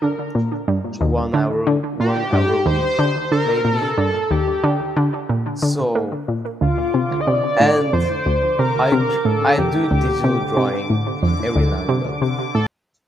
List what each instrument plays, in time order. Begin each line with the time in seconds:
Already playing: analog synth lead A#4
0.02 synth arpeggio sound D3
0.35 synth arpeggio sound A#2
0.68 synth arpeggio sound G2
1.01 synth arpeggio sound D#2
1.34 synth arpeggio sound D3
1.67 synth arpeggio sound D3
2.00 synth arpeggio sound A#2, analog synth lead G4
2.33 synth arpeggio sound G2
2.66 synth arpeggio sound D#2, analog synth lead C5
2.99 synth arpeggio sound D3
3.32 synth arpeggio sound D3, analog synth lead A#4
3.65 synth arpeggio sound A#2
3.76 analog synth lead A4
3.98 synth arpeggio sound G2, analog synth lead A4
4.31 synth arpeggio sound D#2, analog synth lead G4
4.64 synth arpeggio sound D3
4.96 synth arpeggio sound D3
5.29 synth arpeggio sound A#2
5.62 synth arpeggio sound D3
5.95 synth arpeggio sound A#3
6.28 synth arpeggio sound A#2
6.61 synth arpeggio sound D2, synth texture D3 D6, analog synth lead F4
6.94 synth arpeggio sound C3
7.20 analog synth lead D#5
7.27 synth arpeggio sound C3, analog synth lead D5
7.60 synth arpeggio sound A2
7.93 synth arpeggio sound F2, analog synth lead C5
8.26 synth arpeggio sound D2
8.59 synth arpeggio sound C3, analog synth lead A#4
8.92 synth arpeggio sound C3
9.25 synth arpeggio sound A2, analog synth lead A4
9.58 synth arpeggio sound F2, analog synth lead G4
9.91 synth arpeggio sound D2
10.24 synth arpeggio sound C3
10.57 synth arpeggio sound C3
10.90 synth arpeggio sound A2
11.23 synth arpeggio sound F2
11.56 synth arpeggio sound D2
11.89 synth arpeggio sound C3
12.22 synth arpeggio sound C3
12.55 synth arpeggio sound A2, analog synth lead A4